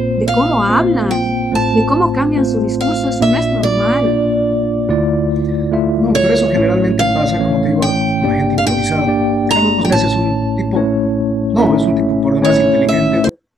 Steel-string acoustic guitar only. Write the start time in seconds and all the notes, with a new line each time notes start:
Already playing: C5
0.28 F5
1.11 G5
1.55 A5
2.81 F5
3.22 E5
3.63 D5
6.15 C#5
6.99 F5
7.82 G5
8.58 F5
8.67 G5
9.51 A#5
9.85 G5
9.92 A5
12.45 C#5
12.89 E5
13.24 C5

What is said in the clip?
de cómo hablan, de cómo cambian su discurso, eso no es normal. No, pero eso generalmente pasa, como te digo, con la gente improvisada. Carlos Mesa es un tipo no, es un tipo por demás inteligente,